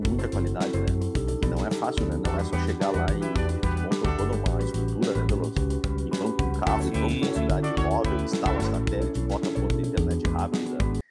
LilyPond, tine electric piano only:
\new Staff \with { instrumentName = "Tine electric piano" } { \time 4/4 \key b \minor \tempo 4 = 109 << { r1 | r1 | r2. b''8 fis''8 | r1 |
r1 | } \\ { <c' e' fis' a'>4 <c' e' fis' a'>4 <d' dis' g' a'>4 <d' dis' g' a'>4 | <d' fis' g' b'>4 <d' fis' g' b'>4 <d' fis' g' b'>4 <d' fis' g' a'>4 | <cis' fis' g' b'>4 <cis' fis' g' b'>4 <cis' fis' g' b'>4 <cis' fis' g' b'>4 | <cis' e' fis' a'>4 <cis' e' fis' a'>4 <cis' e' fis' a'>4 <cis' e' fis' a'>4 |
<cis' d' e' a'>4 <cis' d' e' gis' a'>4 <b d' fis' gis'>4 <b d' fis' gis'>4 | } >> }